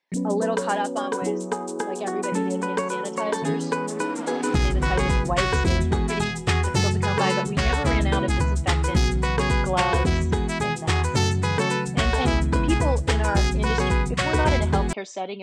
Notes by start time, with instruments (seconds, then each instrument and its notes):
0.12 fm electric piano F#3 B3 C#4, french horn section F#3 B3 C#4 B4, shaker
0.17 fm electric piano B4
0.30 shaker
0.42 clean electric guitar B4, shaker
0.57 clean electric guitar C#5, cross-stick, shaker
0.69 clean electric guitar B4, shaker
0.85 shaker
0.96 clean electric guitar C#5, shaker
1.12 clean electric guitar B4, cross-stick, shaker
1.22 fm electric piano F#3 B3 E4, french horn section E4 G#4, shaker
1.27 fm electric piano G#4
1.40 shaker
1.52 clean electric guitar G#4, cross-stick, shaker
1.68 shaker
1.79 clean electric guitar G#4, cross-stick, shaker
1.95 shaker
2.07 clean electric guitar F#4, shaker
2.23 clean electric guitar B4, shaker
2.32 fm electric piano F#3 A3 C#4, french horn section F#3 A3 C#4 A4, clean electric guitar A4, riser, shaker
2.37 fm electric piano A4
2.50 shaker
2.62 clean electric guitar B4, shaker
2.77 clean electric guitar C#5, cross-stick, shaker
2.89 clean electric guitar B4, shaker
3.05 shaker
3.17 clean electric guitar C#5, shaker
3.32 clean electric guitar A4, cross-stick, shaker
3.42 fm electric piano D#3 B3 C#4, french horn section E3 B3 C#4 G#4, clean electric guitar G#4, shaker
3.47 fm electric piano E3 G#4
3.61 shaker
3.72 clean electric guitar B4, cross-stick, shaker
3.88 shaker
4.00 fm electric piano D#4 G#4, clean electric guitar B4, shaker
4.16 shaker
4.27 fm electric piano F#4 B4, clean electric guitar G#4, shaker
4.43 fm electric piano D#4 G#4, clean electric guitar B4, shaker
4.53 log drum bass B1, fm electric piano C#3 F#3 B3 F#4, trumpet G#4, kick, impact, low conga, shaker
4.70 high conga, shaker
4.81 trumpet F#4, clean electric guitar B4, high conga, shaker
4.97 fm electric piano C#3 F#3 B3 F#4, trumpet G#4, clean electric guitar C#5, cross-stick, shaker
5.10 clean electric guitar B4, kick, shaker
5.25 high conga, shaker
5.37 trumpet F#4, clean electric guitar C#5, clap, low conga, shaker
5.53 log drum bass C#2, clean electric guitar B4, cross-stick, shaker
5.63 log drum bass E2, fm electric piano E3 G#3 B3 F#4, trumpet E4, kick, low conga, shaker
5.80 high conga, shaker
5.91 fm electric piano E3 G#3 B3 F#4, clean electric guitar G#4, kick, cross-stick, shaker
6.08 trumpet E4, shaker
6.20 trumpet G#4, clean electric guitar G#4, high conga, low conga, shaker
6.36 shaker
6.47 log drum bass E2, clean electric guitar F#4, trumpet G#4, clap, high conga, shaker
6.63 clean electric guitar B4, shaker
6.74 log drum bass F#2, fm electric piano C#3 F#3 A3 F#4, trumpet A4, clean electric guitar A4, low conga, shaker
6.91 high conga, shaker
7.01 trumpet G#4, clean electric guitar B4, high conga, shaker
7.17 fm electric piano C#3 F#3 G#3 F#4, trumpet A4, clean electric guitar C#5, cross-stick, shaker
7.25 fm electric piano A3
7.30 clean electric guitar B4, shaker
7.45 high conga, shaker
7.57 log drum bass C#2, trumpet F#4, clean electric guitar C#5, kick, clap, low conga, shaker
7.73 clean electric guitar A4, cross-stick, shaker
7.84 log drum bass C#2, fm electric piano C#3 G#3 B3 E4, trumpet E4, clean electric guitar G#4, kick, low conga, shaker
8.00 high conga, shaker
8.11 fm electric piano C#3 G#3 B3 E4, clean electric guitar B4, cross-stick, shaker
8.28 log drum bass B1, trumpet G#4, shaker
8.40 log drum bass C#2, clean electric guitar B4, high conga, low conga, shaker
8.56 shaker
8.67 log drum bass C#2, clean electric guitar G#4, clap, high conga, shaker
8.84 clean electric guitar B4, shaker
8.94 log drum bass B1, fm electric piano C#3 F#3 B3 F#4, trumpet G#4, kick, low conga, shaker
9.11 high conga, shaker
9.22 trumpet F#4, clean electric guitar B4, high conga, shaker
9.37 fm electric piano C#3 F#3 B3 F#4, trumpet G#4, clean electric guitar C#5, cross-stick, shaker
9.50 clean electric guitar B4, kick, shaker
9.66 high conga, shaker
9.77 trumpet F#4, clean electric guitar C#5, clap, low conga, shaker
9.93 log drum bass C#2, clean electric guitar B4, cross-stick, shaker
10.04 log drum bass E2, fm electric piano E3 G#3 B3 F#4, trumpet E4, kick, low conga, shaker
10.20 high conga, shaker
10.31 fm electric piano E3 G#3 B3 F#4, clean electric guitar G#4, kick, cross-stick, shaker
10.49 trumpet E4, shaker
10.60 trumpet G#4, clean electric guitar G#4, high conga, low conga, shaker
10.76 shaker
10.87 log drum bass E2, clean electric guitar F#4, trumpet G#4, clap, high conga, shaker
11.04 clean electric guitar B4, shaker
11.14 log drum bass F#2, fm electric piano C#3 F#3 A3 F#4, trumpet A4, clean electric guitar A4, low conga, shaker
11.31 high conga, shaker
11.42 trumpet G#4, clean electric guitar B4, high conga, shaker
11.57 fm electric piano C#3 F#3 A3 F#4, trumpet A4, clean electric guitar C#5, cross-stick, shaker
11.70 clean electric guitar B4, shaker
11.86 high conga, shaker
11.97 log drum bass C#2, trumpet F#4, clean electric guitar C#5, kick, clap, low conga, shaker
12.13 clean electric guitar A4, cross-stick, shaker
12.24 log drum bass C#2, fm electric piano C#3 G#3 B3 E4, trumpet E4, clean electric guitar G#4, kick, low conga, shaker
12.41 high conga, shaker
12.52 fm electric piano C#3 G#3 B3 E4, clean electric guitar B4, kick, cross-stick, shaker
12.69 log drum bass B1, trumpet G#4, shaker
12.80 log drum bass C#2, clean electric guitar B4, high conga, low conga, shaker
12.96 shaker
13.08 log drum bass C#2, clean electric guitar G#4, cross-stick, clap, high conga, shaker
13.24 clean electric guitar B4, shaker
13.34 log drum bass B1, fm electric piano C#3 F#3 B3 F#4, trumpet G#4, kick, low conga, shaker
13.51 high conga, shaker
13.62 trumpet F#4, clean electric guitar B4, high conga, shaker
13.78 fm electric piano C#3 F#3 B3 F#4, trumpet G#4, clean electric guitar C#5, cross-stick, shaker
13.90 clean electric guitar B4, kick, shaker
14.06 high conga, shaker
14.18 trumpet F#4, clean electric guitar C#5, clap, open hi-hat, low conga, shaker
14.33 log drum bass C#2, clean electric guitar B4, cross-stick, shaker
14.44 log drum bass E2, fm electric piano E3 G#3 B3 F#4, trumpet E4, kick, low conga, shaker
14.61 high conga, shaker
14.72 fm electric piano E3 G#3 B3 F#4, clean electric guitar G#4, kick, cross-stick, shaker
14.89 trumpet E4, shaker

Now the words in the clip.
a little caught up on was like everybody did hand sanitizers, um, sanitizing wipes. Those were pretty difficult to come by, but we never ran out of disinfectant, gloves, and masks. Um, and and the people in our industry, if we're not in a healthcare setting